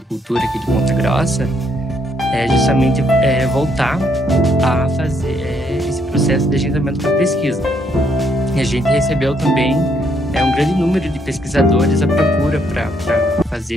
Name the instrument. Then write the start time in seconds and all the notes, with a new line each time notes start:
grand piano
0.36 A5
0.67 C2 C3 B3 E4
2.19 G5
2.48 C2 C3 A#3 G5
2.53 E4
3.09 E5
4.00 D5
4.27 F2 C3 E5
4.34 A3 E4
5.23 A4
5.69 F4
6.14 G2 B2 D3 F4
7.04 G4 D5
7.49 B4
7.64 C5
7.93 C2 C3 G3 E4
8.85 E5
9.44 D3 C4 E4 A5
10.36 G5
11.56 F2 D#3 G#3 G4 F5
12.09 D5
12.18 D#5
13.07 D5
13.38 E2 E3 G#3 D4 E4 F#4